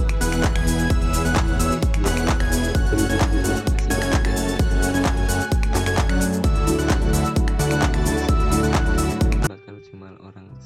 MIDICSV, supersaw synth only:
0, 0, Header, 1, 2, 480
1, 0, Start_track
1, 0, Tempo, 461538
1, 938, Time_signature, 4, 2, 24, 8
1, 9848, End_track
2, 0, Start_track
2, 0, Title_t, "Supersaw synth"
2, 0, Program_c, 0, 81
2, 217, Note_on_c, 0, 78, 111
2, 218, Note_on_c, 0, 59, 103
2, 218, Note_on_c, 0, 64, 92
2, 218, Note_on_c, 0, 68, 93
2, 218, Note_on_c, 0, 71, 91
2, 549, Note_off_c, 0, 59, 0
2, 549, Note_off_c, 0, 64, 0
2, 549, Note_off_c, 0, 68, 0
2, 549, Note_off_c, 0, 71, 0
2, 549, Note_off_c, 0, 78, 0
2, 578, Note_on_c, 0, 59, 98
2, 578, Note_on_c, 0, 64, 89
2, 578, Note_on_c, 0, 68, 85
2, 578, Note_on_c, 0, 71, 87
2, 578, Note_on_c, 0, 80, 107
2, 909, Note_off_c, 0, 59, 0
2, 909, Note_off_c, 0, 64, 0
2, 909, Note_off_c, 0, 68, 0
2, 909, Note_off_c, 0, 71, 0
2, 909, Note_off_c, 0, 80, 0
2, 938, Note_on_c, 0, 59, 89
2, 938, Note_on_c, 0, 64, 84
2, 938, Note_on_c, 0, 68, 84
2, 938, Note_on_c, 0, 71, 84
2, 938, Note_on_c, 0, 76, 102
2, 1269, Note_off_c, 0, 59, 0
2, 1269, Note_off_c, 0, 64, 0
2, 1269, Note_off_c, 0, 68, 0
2, 1269, Note_off_c, 0, 71, 0
2, 1269, Note_off_c, 0, 76, 0
2, 1298, Note_on_c, 0, 68, 83
2, 1298, Note_on_c, 0, 71, 86
2, 1298, Note_on_c, 0, 78, 104
2, 1299, Note_on_c, 0, 59, 90
2, 1299, Note_on_c, 0, 64, 89
2, 1629, Note_off_c, 0, 64, 0
2, 1629, Note_off_c, 0, 68, 0
2, 1629, Note_off_c, 0, 71, 0
2, 1629, Note_off_c, 0, 78, 0
2, 1630, Note_off_c, 0, 59, 0
2, 1658, Note_on_c, 0, 59, 81
2, 1658, Note_on_c, 0, 64, 76
2, 1658, Note_on_c, 0, 68, 72
2, 1658, Note_on_c, 0, 71, 74
2, 1658, Note_on_c, 0, 76, 86
2, 1809, Note_off_c, 0, 59, 0
2, 1809, Note_off_c, 0, 64, 0
2, 1809, Note_off_c, 0, 68, 0
2, 1809, Note_off_c, 0, 71, 0
2, 1809, Note_off_c, 0, 76, 0
2, 2137, Note_on_c, 0, 59, 99
2, 2137, Note_on_c, 0, 64, 92
2, 2137, Note_on_c, 0, 68, 91
2, 2137, Note_on_c, 0, 71, 92
2, 2137, Note_on_c, 0, 78, 111
2, 2468, Note_off_c, 0, 68, 0
2, 2469, Note_off_c, 0, 59, 0
2, 2469, Note_off_c, 0, 64, 0
2, 2469, Note_off_c, 0, 71, 0
2, 2469, Note_off_c, 0, 78, 0
2, 2497, Note_on_c, 0, 59, 98
2, 2498, Note_on_c, 0, 64, 89
2, 2498, Note_on_c, 0, 68, 91
2, 2498, Note_on_c, 0, 71, 87
2, 2498, Note_on_c, 0, 80, 109
2, 2829, Note_off_c, 0, 59, 0
2, 2829, Note_off_c, 0, 64, 0
2, 2829, Note_off_c, 0, 68, 0
2, 2829, Note_off_c, 0, 71, 0
2, 2829, Note_off_c, 0, 80, 0
2, 2858, Note_on_c, 0, 69, 83
2, 2859, Note_on_c, 0, 61, 92
2, 2859, Note_on_c, 0, 66, 84
2, 2859, Note_on_c, 0, 73, 86
2, 2859, Note_on_c, 0, 78, 104
2, 3189, Note_off_c, 0, 61, 0
2, 3189, Note_off_c, 0, 69, 0
2, 3189, Note_off_c, 0, 73, 0
2, 3190, Note_off_c, 0, 66, 0
2, 3190, Note_off_c, 0, 78, 0
2, 3219, Note_on_c, 0, 61, 93
2, 3219, Note_on_c, 0, 66, 84
2, 3219, Note_on_c, 0, 69, 86
2, 3219, Note_on_c, 0, 73, 84
2, 3219, Note_on_c, 0, 80, 105
2, 3550, Note_off_c, 0, 61, 0
2, 3550, Note_off_c, 0, 66, 0
2, 3550, Note_off_c, 0, 69, 0
2, 3550, Note_off_c, 0, 73, 0
2, 3550, Note_off_c, 0, 80, 0
2, 3578, Note_on_c, 0, 61, 80
2, 3578, Note_on_c, 0, 66, 74
2, 3578, Note_on_c, 0, 69, 71
2, 3578, Note_on_c, 0, 73, 74
2, 3578, Note_on_c, 0, 78, 90
2, 3729, Note_off_c, 0, 61, 0
2, 3729, Note_off_c, 0, 66, 0
2, 3729, Note_off_c, 0, 69, 0
2, 3729, Note_off_c, 0, 73, 0
2, 3729, Note_off_c, 0, 78, 0
2, 4057, Note_on_c, 0, 66, 94
2, 4057, Note_on_c, 0, 69, 91
2, 4058, Note_on_c, 0, 61, 101
2, 4058, Note_on_c, 0, 73, 92
2, 4058, Note_on_c, 0, 80, 113
2, 4389, Note_off_c, 0, 61, 0
2, 4389, Note_off_c, 0, 66, 0
2, 4389, Note_off_c, 0, 69, 0
2, 4389, Note_off_c, 0, 73, 0
2, 4389, Note_off_c, 0, 80, 0
2, 4416, Note_on_c, 0, 69, 90
2, 4416, Note_on_c, 0, 81, 107
2, 4417, Note_on_c, 0, 61, 96
2, 4417, Note_on_c, 0, 66, 84
2, 4417, Note_on_c, 0, 73, 89
2, 4748, Note_off_c, 0, 69, 0
2, 4748, Note_off_c, 0, 81, 0
2, 4749, Note_off_c, 0, 61, 0
2, 4749, Note_off_c, 0, 66, 0
2, 4749, Note_off_c, 0, 73, 0
2, 4777, Note_on_c, 0, 61, 90
2, 4777, Note_on_c, 0, 66, 83
2, 4777, Note_on_c, 0, 69, 82
2, 4777, Note_on_c, 0, 73, 83
2, 4777, Note_on_c, 0, 78, 99
2, 5108, Note_off_c, 0, 78, 0
2, 5109, Note_off_c, 0, 61, 0
2, 5109, Note_off_c, 0, 66, 0
2, 5109, Note_off_c, 0, 69, 0
2, 5109, Note_off_c, 0, 73, 0
2, 5137, Note_on_c, 0, 61, 91
2, 5137, Note_on_c, 0, 66, 83
2, 5137, Note_on_c, 0, 69, 86
2, 5137, Note_on_c, 0, 73, 83
2, 5137, Note_on_c, 0, 80, 103
2, 5469, Note_off_c, 0, 61, 0
2, 5469, Note_off_c, 0, 66, 0
2, 5469, Note_off_c, 0, 69, 0
2, 5469, Note_off_c, 0, 73, 0
2, 5469, Note_off_c, 0, 80, 0
2, 5497, Note_on_c, 0, 61, 80
2, 5497, Note_on_c, 0, 66, 76
2, 5497, Note_on_c, 0, 69, 73
2, 5497, Note_on_c, 0, 73, 73
2, 5497, Note_on_c, 0, 78, 86
2, 5649, Note_off_c, 0, 61, 0
2, 5649, Note_off_c, 0, 66, 0
2, 5649, Note_off_c, 0, 69, 0
2, 5649, Note_off_c, 0, 73, 0
2, 5649, Note_off_c, 0, 78, 0
2, 5977, Note_on_c, 0, 61, 76
2, 5977, Note_on_c, 0, 69, 70
2, 5977, Note_on_c, 0, 73, 70
2, 5977, Note_on_c, 0, 80, 82
2, 5978, Note_on_c, 0, 66, 69
2, 6080, Note_off_c, 0, 61, 0
2, 6080, Note_off_c, 0, 66, 0
2, 6080, Note_off_c, 0, 69, 0
2, 6080, Note_off_c, 0, 73, 0
2, 6080, Note_off_c, 0, 80, 0
2, 6097, Note_on_c, 0, 61, 95
2, 6097, Note_on_c, 0, 66, 86
2, 6097, Note_on_c, 0, 69, 88
2, 6097, Note_on_c, 0, 73, 87
2, 6097, Note_on_c, 0, 80, 103
2, 6309, Note_off_c, 0, 61, 0
2, 6309, Note_off_c, 0, 66, 0
2, 6309, Note_off_c, 0, 69, 0
2, 6309, Note_off_c, 0, 73, 0
2, 6309, Note_off_c, 0, 80, 0
2, 6335, Note_on_c, 0, 66, 87
2, 6336, Note_on_c, 0, 61, 98
2, 6336, Note_on_c, 0, 69, 87
2, 6336, Note_on_c, 0, 73, 85
2, 6336, Note_on_c, 0, 78, 105
2, 6488, Note_off_c, 0, 61, 0
2, 6488, Note_off_c, 0, 66, 0
2, 6488, Note_off_c, 0, 69, 0
2, 6488, Note_off_c, 0, 73, 0
2, 6488, Note_off_c, 0, 78, 0
2, 6696, Note_on_c, 0, 64, 94
2, 6696, Note_on_c, 0, 66, 83
2, 6696, Note_on_c, 0, 69, 85
2, 6696, Note_on_c, 0, 74, 82
2, 6696, Note_on_c, 0, 76, 100
2, 7028, Note_off_c, 0, 64, 0
2, 7028, Note_off_c, 0, 66, 0
2, 7028, Note_off_c, 0, 69, 0
2, 7028, Note_off_c, 0, 74, 0
2, 7028, Note_off_c, 0, 76, 0
2, 7056, Note_on_c, 0, 64, 94
2, 7056, Note_on_c, 0, 66, 83
2, 7056, Note_on_c, 0, 69, 84
2, 7056, Note_on_c, 0, 74, 84
2, 7056, Note_on_c, 0, 78, 100
2, 7388, Note_off_c, 0, 64, 0
2, 7388, Note_off_c, 0, 66, 0
2, 7388, Note_off_c, 0, 69, 0
2, 7388, Note_off_c, 0, 74, 0
2, 7388, Note_off_c, 0, 78, 0
2, 7416, Note_on_c, 0, 64, 80
2, 7416, Note_on_c, 0, 66, 73
2, 7416, Note_on_c, 0, 69, 77
2, 7416, Note_on_c, 0, 74, 72
2, 7416, Note_on_c, 0, 76, 91
2, 7568, Note_off_c, 0, 66, 0
2, 7568, Note_off_c, 0, 76, 0
2, 7569, Note_off_c, 0, 64, 0
2, 7569, Note_off_c, 0, 69, 0
2, 7569, Note_off_c, 0, 74, 0
2, 7896, Note_on_c, 0, 66, 93
2, 7896, Note_on_c, 0, 69, 89
2, 7896, Note_on_c, 0, 74, 93
2, 7896, Note_on_c, 0, 78, 109
2, 7897, Note_on_c, 0, 64, 103
2, 8228, Note_off_c, 0, 64, 0
2, 8228, Note_off_c, 0, 66, 0
2, 8228, Note_off_c, 0, 69, 0
2, 8228, Note_off_c, 0, 74, 0
2, 8228, Note_off_c, 0, 78, 0
2, 8258, Note_on_c, 0, 64, 93
2, 8258, Note_on_c, 0, 66, 86
2, 8258, Note_on_c, 0, 69, 87
2, 8258, Note_on_c, 0, 74, 87
2, 8258, Note_on_c, 0, 81, 104
2, 8589, Note_off_c, 0, 64, 0
2, 8589, Note_off_c, 0, 66, 0
2, 8589, Note_off_c, 0, 69, 0
2, 8589, Note_off_c, 0, 74, 0
2, 8589, Note_off_c, 0, 81, 0
2, 8617, Note_on_c, 0, 66, 82
2, 8617, Note_on_c, 0, 76, 101
2, 8618, Note_on_c, 0, 64, 91
2, 8618, Note_on_c, 0, 69, 84
2, 8618, Note_on_c, 0, 74, 84
2, 8949, Note_off_c, 0, 64, 0
2, 8949, Note_off_c, 0, 66, 0
2, 8949, Note_off_c, 0, 69, 0
2, 8949, Note_off_c, 0, 74, 0
2, 8949, Note_off_c, 0, 76, 0
2, 8978, Note_on_c, 0, 64, 92
2, 8978, Note_on_c, 0, 66, 83
2, 8978, Note_on_c, 0, 69, 84
2, 8978, Note_on_c, 0, 74, 83
2, 8978, Note_on_c, 0, 78, 102
2, 9309, Note_off_c, 0, 64, 0
2, 9309, Note_off_c, 0, 66, 0
2, 9309, Note_off_c, 0, 69, 0
2, 9309, Note_off_c, 0, 74, 0
2, 9309, Note_off_c, 0, 78, 0
2, 9338, Note_on_c, 0, 64, 81
2, 9338, Note_on_c, 0, 66, 74
2, 9338, Note_on_c, 0, 69, 74
2, 9338, Note_on_c, 0, 74, 73
2, 9338, Note_on_c, 0, 76, 89
2, 9489, Note_off_c, 0, 64, 0
2, 9489, Note_off_c, 0, 66, 0
2, 9489, Note_off_c, 0, 69, 0
2, 9489, Note_off_c, 0, 74, 0
2, 9489, Note_off_c, 0, 76, 0
2, 9848, End_track
0, 0, End_of_file